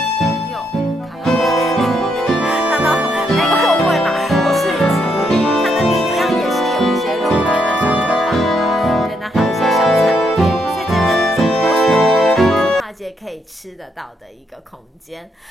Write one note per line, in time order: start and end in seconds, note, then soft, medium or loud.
0.00 0.72 A5 loud
0.20 0.29 A2 medium
0.20 0.29 E3 medium
0.20 0.29 A3 medium
0.20 0.42 C#4 medium
0.20 0.30 C#4 medium
0.20 0.42 E4 medium
0.20 0.30 E4 medium
0.20 0.42 A4 medium
0.72 0.90 A2 medium
0.72 0.90 E3 medium
0.72 0.90 A3 medium
0.72 0.94 C#4 soft
0.72 0.91 C#4 medium
0.72 0.94 E4 soft
0.72 0.91 E4 medium
0.72 0.94 A4 soft
0.99 1.05 B3 medium
1.12 2.11 E3 medium
1.12 1.36 C4 medium
1.24 1.34 A2 medium
1.24 1.34 E3 medium
1.24 1.46 B3 medium
1.24 1.34 B3 medium
1.24 1.46 C4 medium
1.24 1.34 C4 medium
1.24 1.34 E4 loud
1.24 1.46 A4 medium
1.24 1.77 C5 loud
1.37 2.23 B3 medium
1.37 2.14 C4 medium
1.37 1.73 E4 medium
1.76 1.93 A2 medium
1.76 1.93 E3 medium
1.76 1.98 B3 medium
1.76 1.94 B3 medium
1.76 1.98 C4 soft
1.76 1.93 C4 medium
1.76 1.94 E4 medium
1.76 1.89 G4 medium
1.76 1.98 A4 medium
1.76 2.28 B4 medium
1.89 2.01 F4 medium
2.01 2.07 G4 medium
2.15 2.39 A3 medium
2.15 2.39 C4 medium
2.15 2.26 F4 medium
2.27 2.36 D3 medium
2.27 2.36 A3 medium
2.27 2.48 C4 medium
2.27 2.37 C4 loud
2.27 2.48 D4 medium
2.27 2.48 F4 medium
2.27 2.37 F4 medium
2.27 3.30 D5 loud
2.40 3.25 A3 medium
2.40 2.76 C4 medium
2.40 2.75 E4 loud
2.77 2.95 D3 medium
2.77 2.95 A3 medium
2.77 3.01 C4 medium
2.77 2.99 C4 medium
2.77 2.95 C4 medium
2.77 2.99 D4 medium
2.77 2.99 F4 medium
2.77 2.96 F4 medium
3.03 3.09 B3 medium
3.15 4.12 E3 medium
3.15 3.38 G3 medium
3.15 3.26 C4 medium
3.28 3.37 C3 medium
3.28 3.37 E3 loud
3.28 3.38 G3 medium
3.28 3.49 C4 medium
3.28 3.38 C4 loud
3.28 3.49 E4 medium
3.28 3.38 E4 loud
3.28 3.49 G4 medium
3.28 3.80 E5 loud
3.39 3.77 G3 medium
3.39 3.79 D4 loud
3.78 3.95 C3 medium
3.78 3.96 E3 medium
3.78 4.25 G3 medium
3.78 3.96 G3 medium
3.78 4.25 C4 medium
3.78 4.00 C4 medium
3.78 3.96 C4 medium
3.78 4.25 E4 loud
3.78 4.00 E4 medium
3.78 3.96 E4 medium
3.78 4.00 G4 medium
3.78 4.28 C5 loud
4.29 4.38 A2 medium
4.29 4.38 E3 loud
4.29 5.25 E3 medium
4.29 5.25 G3 medium
4.29 4.38 G3 medium
4.29 4.50 A3 medium
4.29 4.64 C#4 loud
4.29 4.50 C#4 medium
4.29 4.39 C#4 loud
4.29 4.39 E4 loud
4.29 4.50 G4 medium
4.29 4.81 C#5 loud
4.66 4.72 B3 medium
4.78 4.96 A2 medium
4.78 4.96 E3 medium
4.78 4.96 G3 medium
4.78 5.01 A3 medium
4.78 5.04 C#4 loud
4.78 5.01 C#4 medium
4.78 4.96 C#4 medium
4.78 4.97 E4 medium
4.78 5.01 G4 medium
4.78 5.31 A4 loud
5.04 5.09 B3 medium
5.16 5.40 F3 medium
5.16 5.40 A3 medium
5.16 5.28 C4 medium
5.29 5.38 A2 medium
5.29 5.38 D3 loud
5.29 5.50 A3 medium
5.29 5.38 A3 loud
5.29 5.50 D4 medium
5.29 5.38 D4 loud
5.29 5.50 F4 loud
5.29 5.38 F4 loud
5.29 6.31 C5 loud
5.41 6.25 F3 medium
5.41 6.25 A3 medium
5.41 5.76 D4 loud
5.78 5.96 A2 medium
5.78 5.96 D3 medium
5.78 6.00 A3 medium
5.78 5.96 A3 medium
5.78 6.00 D4 medium
5.78 5.96 D4 medium
5.78 5.90 F4 loud
5.78 6.00 F4 medium
5.78 5.96 F4 medium
5.91 6.04 E4 medium
6.04 6.17 F4 medium
6.17 6.41 B3 medium
6.17 6.40 E4 loud
6.28 6.38 G3 medium
6.28 6.50 G3 medium
6.28 6.38 B3 loud
6.28 6.50 B3 medium
6.28 6.50 F4 medium
6.28 6.38 F4 loud
6.28 7.32 B4 loud
6.42 7.27 F3 medium
6.42 6.79 B3 medium
6.42 6.77 D4 loud
6.79 6.96 G3 medium
6.79 7.01 G3 medium
6.79 6.96 B3 medium
6.79 7.01 B3 medium
6.79 7.03 B3 loud
6.79 7.01 F4 medium
6.79 6.97 F4 medium
7.06 7.11 C4 loud
7.19 7.42 G#3 medium
7.19 7.42 B3 medium
7.19 7.42 D4 medium
7.29 7.39 E2 medium
7.29 7.39 B2 medium
7.29 7.39 D3 loud
7.29 7.51 G#3 medium
7.29 7.39 G#3 loud
7.29 7.39 B3 loud
7.29 7.51 D4 medium
7.29 7.51 E4 medium
7.29 7.39 E4 loud
7.29 8.31 D5 loud
7.44 8.06 G#3 medium
7.44 8.06 B3 medium
7.44 7.79 E4 loud
7.80 7.97 E2 medium
7.80 7.97 B2 medium
7.80 7.97 D3 medium
7.80 8.02 G#3 medium
7.80 7.98 G#3 medium
7.80 7.98 B3 medium
7.80 8.02 D4 soft
7.80 8.02 E4 medium
7.80 7.98 E4 medium
7.80 7.93 G#4 loud
8.07 9.05 G#3 medium
8.07 9.05 B3 medium
8.07 9.05 E4 loud
8.31 8.40 E2 medium
8.31 8.40 B2 medium
8.31 8.41 D3 medium
8.31 8.41 G#3 medium
8.31 8.53 G#3 medium
8.31 8.41 B3 medium
8.31 8.53 D4 medium
8.31 8.53 E4 medium
8.31 8.41 E4 loud
8.31 9.05 B4 medium
8.82 9.00 E2 medium
8.82 9.00 B2 medium
8.82 9.00 D3 medium
8.82 9.05 G#3 medium
8.82 9.00 G#3 medium
8.82 9.01 B3 medium
8.82 9.05 D4 soft
8.82 9.05 E4 medium
8.82 9.01 E4 medium
9.34 9.43 A2 loud
9.34 9.43 E3 medium
9.34 10.33 E3 medium
9.34 9.56 A3 medium
9.34 9.44 A3 medium
9.34 10.33 A3 medium
9.34 9.56 C4 medium
9.34 9.47 C4 medium
9.34 9.44 C4 medium
9.34 9.56 E4 medium
9.34 9.44 E4 loud
9.34 10.39 A4 loud
9.61 10.33 C4 medium
9.61 10.33 E4 medium
9.61 10.11 A4 loud
9.85 10.02 A2 medium
9.85 10.03 E3 medium
9.85 10.03 A3 medium
9.85 10.07 A3 medium
9.85 10.03 C4 medium
9.85 10.08 C4 medium
9.85 10.08 E4 medium
9.85 10.03 E4 medium
10.13 10.38 A4 loud
10.37 10.46 F2 medium
10.37 10.46 A2 medium
10.37 10.46 F3 medium
10.37 10.58 G3 medium
10.37 10.46 G3 medium
10.37 10.58 A3 medium
10.37 10.46 C4 medium
10.37 10.87 C4 medium
10.37 10.58 F4 medium
10.37 10.46 F4 loud
10.37 10.89 G4 medium
10.37 10.44 G4 loud
10.51 10.56 F4 medium
10.63 10.74 D4 medium
10.76 10.81 E4 medium
10.87 11.03 F2 medium
10.87 11.04 A2 medium
10.87 11.04 F3 medium
10.87 11.08 G3 medium
10.87 11.04 G3 medium
10.87 11.08 A3 soft
10.87 11.34 A3 medium
10.87 11.34 C4 medium
10.87 11.04 C4 medium
10.87 11.08 F4 medium
10.87 11.04 F4 medium
10.87 11.23 F4 loud
10.87 11.38 D5 loud
11.36 11.46 A2 medium
11.36 11.46 E3 medium
11.36 12.33 A3 medium
11.36 11.58 A3 medium
11.36 11.46 A3 medium
11.36 12.33 C4 medium
11.36 11.58 C4 medium
11.36 11.46 C4 loud
11.36 11.58 E4 medium
11.36 11.46 E4 loud
11.36 11.49 E4 loud
11.36 12.37 C5 loud
11.62 12.33 E4 medium
11.62 12.33 A4 medium
11.62 12.33 C5 loud
11.87 12.03 A2 medium
11.87 12.04 E3 medium
11.87 12.08 A3 medium
11.87 12.04 A3 medium
11.87 12.08 C4 medium
11.87 12.04 C4 medium
11.87 12.08 E4 medium
11.87 12.04 E4 medium
12.36 12.45 F#2 medium
12.36 12.45 C#3 medium
12.36 12.46 E3 loud
12.36 12.58 F#3 medium
12.36 12.58 A#3 medium
12.36 12.46 A#3 loud
12.36 12.80 C#4 medium
12.36 12.46 C#4 loud
12.36 12.61 E4 medium
12.36 12.58 E4 medium
12.36 12.46 F#4 loud
12.36 12.48 A#4 loud
12.36 12.80 C#5 loud
12.49 12.62 G#4 loud
12.62 12.68 E4 medium
12.74 12.80 F#4 loud